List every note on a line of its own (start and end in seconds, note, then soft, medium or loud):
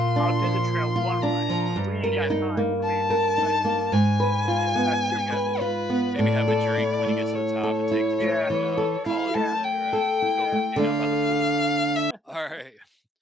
0.00 1.72 A#2 medium
0.00 0.31 F4 medium
0.00 1.23 C6 medium
0.16 0.58 D4 medium
0.43 1.28 F3 medium
0.96 1.38 F4 medium
1.22 1.66 D4 medium
1.22 1.76 A#5 medium
1.49 1.76 F3 medium
1.76 3.88 G2 medium
2.03 2.46 A#4 medium
2.30 2.73 D#4 medium
2.57 3.43 A#3 medium
2.84 3.94 A5 loud
3.10 3.54 A#4 medium
3.38 3.82 D#4 soft
3.65 3.92 A#3 medium
3.92 6.15 G#2 medium
3.92 5.62 G#5 medium
4.20 4.65 B4 soft
4.48 4.93 F4 medium
4.75 5.67 B3 medium
5.32 5.78 B4 medium
5.61 6.08 F4 soft
5.61 6.17 B4 medium
5.90 6.19 B3 soft
6.18 8.45 A2 medium
6.18 7.36 D5 medium
6.48 6.95 A4 medium
6.78 7.24 E4 soft
7.06 7.98 A3 soft
7.35 9.06 C#5 medium
7.63 8.09 A4 soft
7.91 8.38 E4 soft
8.20 8.66 A3 soft
8.50 8.96 E3 soft
8.77 9.24 A4 soft
9.06 9.52 E4 soft
9.06 9.36 F5 medium
9.34 10.29 A3 soft
9.34 9.66 A5 medium
9.64 10.80 G5 medium
9.93 10.40 A4 soft
10.22 10.70 E4 soft
10.52 10.77 A3 soft
10.76 12.11 D3 medium
10.76 12.11 A3 medium
10.76 12.11 D4 medium
10.81 11.97 F5 loud
11.95 12.11 E5 loud